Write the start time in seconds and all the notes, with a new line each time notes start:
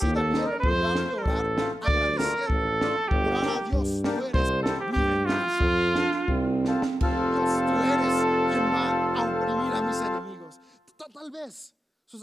0.00 D#2 G4, kick
0.16 A4
0.33 G3 C4 D#4, snare
0.46 A#4
0.60 C5, kick
0.64 F2
0.95 A3 C4 F4, snare
1.18 A#4
1.23 A1 A4, kick
1.58 A3 C4 F4, snare
1.84 D2 D5, kick
2.18 A3 D4 A#4, snare
2.22 F4
2.46 A1 A4, kick
2.81 A3 D4 F4, snare
3.08 G1 G4, kick
3.42 A#3 D4 G4, snare
3.72 G2, kick
4.04 A#3 D4 G4, snare
4.34 C2 C5, kick
4.63 A4, snare
4.67 C4 E4 G4
4.80 G4
4.93 G2 G4, kick
5.26 F4, snare
5.30 C4 E4 G4
5.60 F2, kick
5.95 C4 D4 F4 A4, snare
6.11 snare
6.28 C2 C4, kick
6.65 C4 F4 A4, snare
6.82 snare
7.00 F1 C4 F4 A4, kick, crash
8.53 cross-stick